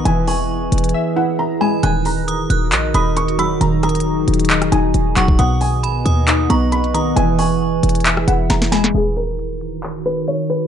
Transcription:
<<
  \new Staff \with { instrumentName = "Synth bell" } { \time 4/4 \key ees \phrygian \tempo 4 = 135 r8 des'''8 r2 r8 b''8 | ges'''4 ees'''8 ges'''4 ees'''4 fes'''8 | r8 ees'''8 r2 r8 des'''8 | dis'''4 b''8 dis'''4 des'''4 dis'''8 |
r8 des'''8 r2 r8 b''8 | r1 | }
  \new Staff \with { instrumentName = "Felt piano" } { \time 4/4 \key ees \phrygian gis''8 gis''2 ges''8 bes''8 gis''8 | aes''8 bes''2 ces'''8 des'''8 ces'''8 | bes''8 bes''2 aes''4 ges''8 | fis''8 aes''2 bes''8 b''8 bes''8 |
gis''8 gis''2 ges''8 bes''8 gis''8 | aes'8 bes'2 ces''8 des''8 ces''8 | }
  \new Staff \with { instrumentName = "Ambient pad" } { \time 4/4 \key ees \phrygian << { r1 | bes'1 | aes'1 | fis''1 |
r1 | bes'1 | } \\ { <e e' gis' b'>1 | <ees ees' ges'>1~ | <ees ees' ges'>1 | <b b' dis''>1 |
<e e' gis'>1 | <ees ees' ges'>1 | } >> }
  \new Staff \with { instrumentName = "Synth keys" } { \time 4/4 \key ees \phrygian e2 e''8 e'4 gis8 | ees2 ees''8 ees'4 ges8 | ees2 ees''8 ees'4 ges8 | b,2 dis'8 b4 dis8 |
e2 e''8 e'4 gis8 | r1 | }
  \new Staff \with { instrumentName = "808-style bass" } { \clef bass \time 4/4 \key ees \phrygian e,,4. e,,8 r2 | ees,,4. ees,,8 bes,,8 ees,,4. | ees,,4. ees,,4 ees,,8 ees,,8 ees,,8 | b,,4 bes,,16 b,,16 dis,4 b,,4. |
e,,4. e,,4 e,,8 e,,4 | ees,,2. r4 | }
  \new DrumStaff \with { instrumentName = "Drums" } \drummode { \time 4/4 hh8 hho8 r8 hh32 hh32 hh32 hh32 r4 r4 | hh8 hho8 hh8 hh8 <hc hh>8 hh8 hh16 hh16 hh8 | hh8 <hh hho ss>32 hh32 hh32 hh32 r8 hh32 hh32 hh32 hh32 <hc hh>16 <hh ss>16 hh8 hh8 <hc hh>16 bd16 | hh8 hho8 hh8 hh8 <hc hh>8 hh8 hh16 hh16 hh8 |
hh8 hho8 r8 hh32 hh32 hh32 hh32 <hc hh>16 ss16 hh8 <hh sn>16 sn16 <hh sn>16 sn16 | hh8 hh8 hh8 hh8 <hc hh>8 hh8 hh8 hh8 | }
>>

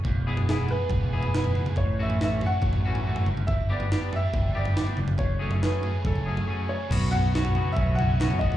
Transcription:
<<
  \new Staff \with { instrumentName = "Upright piano" } { \time 4/4 \key b \mixolydian \tempo 4 = 140 r4 gis'8 b'4. b'4 | cis''8 e''8 e''8 fis''2 r8 | e''8 d''4 e''4 d''4 r8 | cis''4 b'4 a'4. cis''8~ |
cis''8 fis''4. e''8 fis''4 dis''8 | }
  \new Staff \with { instrumentName = "Clean electric guitar" } { \time 4/4 \key b \mixolydian r8 <e b e' gis'>8 <e b e' gis'>8 r4 <e b e' gis'>8 <e b e' gis'>8 r8 | r8 <e a cis' fis'>8 <e a cis' fis'>8 r4 <e a cis' fis'>8 <e a cis' fis'>8 r8 | r8 <b d' g'>8 <b d' g'>8 r4 <b d' g'>8 <b d' g'>8 r8 | r8 <fis a cis' gis'>8 <fis a cis' gis'>8 r4 <fis a cis' gis'>8 <fis a cis' gis'>8 r8 |
<fis b cis' fis'>8 <b cis' fis'>8 <fis b cis' fis'>8 <fis b cis' fis'>8 <fis b cis' fis'>8 <b cis' fis'>8 <fis b cis' fis'>8 <b cis' fis'>8 | }
  \new Staff \with { instrumentName = "Overdriven electric guitar" } { \time 4/4 \key b \mixolydian e,8 gis8 b8 gis'8 b8 gis'8 gis8 b8 | a,8 a8 cis'8 fis'8 cis'8 fis'8 a8 g,8 | g,8 b8 d'8 g'8 d'8 g'8 b8 fis,8 | fis,8 a8 cis'8 gis'8 cis'8 gis'8 a8 cis'8 |
b,8 b8 fis8 cis'8 b8 cis'8 b8 fis'8 | }
  \new Staff \with { instrumentName = "Fingered electric bass" } { \clef bass \time 4/4 \key b \mixolydian e,,2 e,,2 | a,,2 a,,4. g,,8~ | g,,4. r8 g,,4. fis,,8~ | fis,,4. r8 fis,,4 r4 |
b,,2 b,,4. gis,,8 | }
  \new DrumStaff \with { instrumentName = "Drums" } \drummode { \time 4/4 <bd tomfh>8. tomfh16 sn8 tomfh8 <bd tomfh toml>8. tomfh16 sn16 tomfh16 toml16 <tomfh toml>16 | <bd tomfh>8. tomfh16 sn8 tomfh8 <bd tomfh toml>16 tomfh8 tomfh16 r16 tomfh16 toml16 tomfh16 | <bd tomfh>8. tomfh16 sn8 tomfh8 <bd tomfh toml>8. tomfh16 sn16 tomfh16 toml16 <tomfh toml>16 | <bd tomfh>8. tomfh16 sn8 tomfh8 <bd tomfh toml>16 tomfh8 tomfh16 r4 |
<cymc bd tomfh>8 tomfh8 sn16 tomfh16 toml8 <bd tomfh>8 <tomfh toml>8 <sn toml>16 tomfh16 bd16 toml16 | }
>>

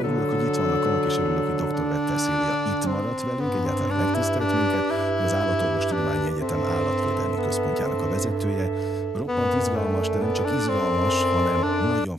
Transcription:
<<
  \new Staff \with { instrumentName = "Clarinet" } { \time 6/8 \key g \major \tempo 4. = 41 a'2~ a'8 r8 | r8 b'4. b'4 | e''8 e''4. e''4 | r8 d''4. d''4 | }
  \new Staff \with { instrumentName = "Alto saxophone" } { \time 6/8 \key g \major d'2~ d'8 r8 | r8 g'4. g'4 | a'8 a'4. a'4 | r8 a'4. a'4 | }
  \new Staff \with { instrumentName = "Tenor saxophone" } { \time 6/8 \key g \major fis4. d'4 c'8 | b16 c'16 d'16 e'16 d'8 e'4 d'8 | c'4 b8 c'8 r4 | b8 a8 b16 d'16 c'4 d'8 | }
  \new Staff \with { instrumentName = "Bass clarinet" } { \clef bass \time 6/8 \key g \major d2~ d8 r8 | g,4. g,4. | g,4. g,4. | fis,4. fis,4. | }
>>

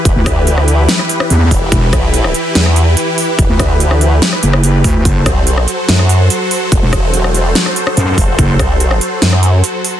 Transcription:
<<
  \new Staff \with { instrumentName = "Supersaw synth" } { \time 4/4 \key e \minor \tempo 4 = 144 <e e' g' b'>1~ | <e e' g' b'>1~ | <e e' g' b'>1 | <fis fis' a' c''>1~ |
<fis fis' a' c''>1~ | <fis fis' a' c''>1 | }
  \new Staff \with { instrumentName = "Wobble bass" } { \clef bass \time 4/4 \key e \minor e,,8 d,4. r4. e,,8 | r8 b,,4 r8 e,4 r4 | e,,8 d,4. r2 | r8 c,4 r8 fis,4 r4 |
fis,,8 e,,4. r4. fis,,8 | r8 c,4 r8 fis,4 r4 | }
  \new Staff \with { instrumentName = "Wobble bass" } { \clef bass \time 4/4 \key e \minor r16 d,16 r2 r8 e,8 r8 | e,,8 r2. r8 | r16 d,16 r2 fis,,4 d,8 | fis,,8 r2. r8 |
r16 e,,16 r2 r8 fis,8 r8 | fis,,8 r2. r8 | }
  \new DrumStaff \with { instrumentName = "Drums" } \drummode { \time 4/4 <hh bd>8 <hh bd ss>8 hh16 ss16 hh8 <hh sn>16 ss16 hh16 ss16 hh8 <hho bd>8 | <hh bd>8 <hh bd ss>8 hh16 ss16 hh8 <hh sn>16 ss16 hh8 hh8 hho8 | <hh bd>8 <hh bd ss>8 hh16 ss16 hh8 <hh sn>16 ss16 hh16 ss16 hh8 <hho bd>8 | <hh bd>8 <hh bd ss>8 hh16 ss16 hh8 <hh sn>16 ss16 hh8 hh8 hho8 |
<hh bd>8 <hh bd ss>8 hh16 ss16 hh8 <hh sn>16 ss16 hh16 ss16 hh8 <hho bd>8 | <hh bd>8 <hh bd ss>8 hh16 ss16 hh8 <hh sn>16 ss16 hh8 hh8 hho8 | }
>>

